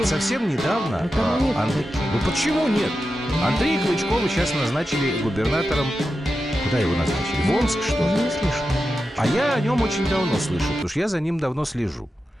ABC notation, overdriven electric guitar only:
X:1
M:4/4
L:1/8
Q:1/4=111
K:D
V:1 name="Overdriven electric guitar" clef=bass
[G,,G,] z [A,,A,] G,, [B,,B,] [D,D] G,, [G,,G,] | [E,,E,]2 [B,,B,]2 [D,D] [G,G]2 [G,,G,] | [D,D] z [=F,=F] D, [G,G] [A,A] D, [D,D] | [=C,=C]2 [G,G]2 [A,A] [Dd]2 [D,D] |
[D,D] z [=F,=F] D, [G,G] [A,A] D, [D,D] |]